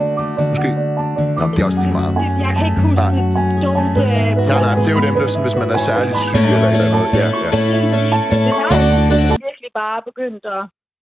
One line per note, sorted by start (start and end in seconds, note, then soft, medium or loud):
0.00 0.35 D3 medium
0.00 0.19 A3 soft
0.00 0.36 D4 soft
0.00 0.38 F#4 soft
0.00 0.36 D5 medium
0.00 0.17 F#5 medium
0.00 0.57 A5 medium
0.17 0.59 A3 soft
0.17 0.97 D6 medium
0.37 1.17 D3 medium
0.37 1.41 F#4 medium
0.37 0.75 D5 medium
0.57 1.79 A3 soft
0.57 1.37 F#5 medium
0.76 1.14 D5 medium
0.97 1.55 D4 soft
0.97 1.57 A5 medium
1.16 1.37 D3 soft
1.16 1.56 D5 medium
1.37 1.57 E3 medium
1.37 1.57 D6 medium
1.57 2.74 F#2 medium
1.57 2.76 F#2 medium
1.57 1.98 G#4 medium
1.77 2.57 A3 soft
1.77 2.56 F#5 medium
1.99 2.38 F#4 soft
2.16 3.36 C#4 soft
2.16 2.96 G#5 medium
2.39 2.80 G#4 medium
2.56 2.96 A3 medium
2.56 3.36 A5 medium
2.77 3.94 F#2 medium
2.77 3.96 F#2 medium
2.96 3.76 A3 soft
2.96 3.76 F#5 medium
3.17 3.56 F#4 soft
3.35 3.96 C#4 soft
3.35 3.96 G#5 medium
3.57 3.97 G#4 medium
3.75 3.97 A3 medium
3.75 3.95 A5 medium
3.95 5.13 G#2 medium
3.95 4.38 G#4 medium
3.95 4.34 B4 medium
4.15 4.96 B3 soft
4.15 4.95 E5 medium
4.36 4.77 F#4 soft
4.36 4.74 B4 medium
4.55 5.59 E4 soft
4.55 5.35 G#5 medium
4.75 5.14 G#4 medium
4.75 5.14 B4 medium
4.95 5.14 B3 medium
4.95 5.75 B5 medium
5.15 6.32 G#2 medium
5.15 5.56 G#4 medium
5.15 5.53 B4 medium
5.35 6.15 B3 soft
5.35 6.14 E5 medium
5.54 5.95 F#4 soft
5.54 5.93 B4 medium
5.74 6.32 E4 soft
5.74 6.34 G#5 medium
5.94 6.32 G#4 medium
5.94 6.34 B4 medium
6.14 6.33 B3 medium
6.14 6.34 B5 medium
6.34 6.74 A2 medium
6.34 7.00 A2 medium
6.34 6.73 A3 medium
6.34 6.73 C#4 medium
6.34 6.73 E4 medium
6.34 6.74 A4 medium
6.34 6.72 C#5 medium
6.53 7.33 E5 medium
6.73 7.13 A3 medium
6.73 7.13 C#4 medium
6.73 7.13 E4 medium
6.73 7.14 A4 medium
6.73 7.12 C#5 medium
6.93 7.72 A5 medium
7.13 7.30 A2 medium
7.13 7.52 A3 medium
7.13 7.51 C#4 medium
7.13 7.51 E4 medium
7.13 7.53 A4 medium
7.13 7.51 C#5 medium
7.33 8.12 C#6 medium
7.52 7.92 A2 medium
7.52 8.19 A2 medium
7.52 7.91 A3 medium
7.52 7.91 C#4 medium
7.52 7.91 E4 medium
7.52 7.93 A4 medium
7.52 7.91 C#5 medium
7.72 8.51 E5 medium
7.91 8.30 A3 medium
7.91 8.30 C#4 medium
7.91 8.30 E4 medium
7.91 8.32 A4 medium
7.91 8.30 C#5 medium
8.12 8.71 A5 medium
8.30 8.48 A2 medium
8.30 8.70 A3 medium
8.30 8.70 C#4 medium
8.30 8.71 E4 medium
8.30 8.71 A4 medium
8.30 8.71 C#5 medium
8.52 8.71 C#6 medium
8.70 9.36 D2 medium
8.70 9.09 D3 medium
8.70 9.36 D3 medium
8.70 8.98 A3 medium
8.70 8.98 D4 medium
8.70 9.09 D4 medium
8.70 8.98 F#4 medium
8.70 9.10 F#4 medium
8.70 9.11 A4 medium
8.70 9.09 D5 medium
8.70 8.98 D5 loud
8.91 9.36 F#5 medium
9.09 9.30 D3 medium
9.09 9.36 A3 medium
9.09 9.36 D4 medium
9.09 9.30 D4 medium
9.09 9.36 F#4 medium
9.09 9.30 F#4 medium
9.09 9.28 A4 medium
9.09 9.36 D5 medium
9.29 9.36 D4 soft
9.29 9.36 F#4 medium
9.29 9.36 A4 soft
9.29 9.36 A5 medium